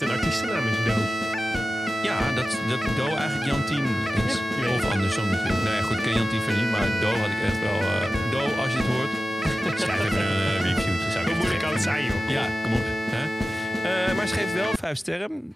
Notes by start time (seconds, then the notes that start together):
Already playing: A2 A3
0.07 E5, snare
0.19 F#5
0.23 E5, concert bass drum, snare
0.44 F#5
0.49 E5
0.56 D5, snare
0.73 snare
0.88 E5, concert bass drum, snare
1.05 snare
1.21 snare
1.34 A5
1.38 G5, snare
1.54 F#5, concert bass drum, snare
1.87 E5, snare
2.20 D5, concert bass drum, snare
2.37 snare
2.42 D5 E5
2.54 C#5, snare
2.71 snare
2.82 C#5 E5
2.87 concert bass drum, snare
3.03 A5, snare
3.11 G5
3.18 F#5, snare
3.36 snare
3.42 F#5 G#5
3.51 E5, concert bass drum, snare
3.69 snare
3.73 F#5
3.77 D5
3.84 C#5, snare
4.02 snare
4.06 D5 E5
4.17 C#5, concert bass drum, snare
4.34 snare
4.51 snare
4.62 E5
4.67 D5, snare
4.80 E5 F#5, concert bass drum, snare
4.92 F#5 G#5
5.00 E5
5.12 D5 E5
5.16 snare
5.32 F#5, snare
5.46 E5 G#5, concert bass drum, snare
5.82 snare
5.94 F#5
5.99 D5, snare
6.12 E5, concert bass drum, snare
6.17 C#5
6.32 snare
6.49 B4, snare
6.66 snare
6.79 B4 C#5, concert bass drum, snare
7.12 A4 C#5, snare
7.48 concert bass drum, snare
7.65 snare
7.81 B4, snare
7.98 snare
8.03 D5 E5
8.14 C#5, concert bass drum, snare
8.31 snare
8.40 E5
8.46 D5, snare
8.64 snare
8.76 C#5 E5, concert bass drum, snare
8.97 snare
9.13 snare
9.30 snare
9.42 C#5 E5, concert bass drum, snare
9.58 C#5 D5
9.63 snare
9.69 E5
9.73 B4
9.77 C#5, snare
9.89 E5
9.94 D5, snare
10.08 E5 F#5, concert bass drum, snare
10.45 snare
10.60 F#5, snare
10.78 E5, concert bass drum, snare
11.10 snare
11.24 D5 F#5, snare
11.43 C#5, concert bass drum, snare
11.60 snare
11.72 A4 E5, snare
11.84 B4
11.92 A4, snare
12.09 concert bass drum, snare
12.42 snare
12.75 concert bass drum, snare
12.91 snare
13.08 snare
13.24 snare
13.40 concert bass drum, snare
13.58 snare
13.74 snare
13.91 snare
14.07 concert bass drum, snare
14.24 snare
14.41 snare
14.57 snare
14.65 D5
14.72 C#5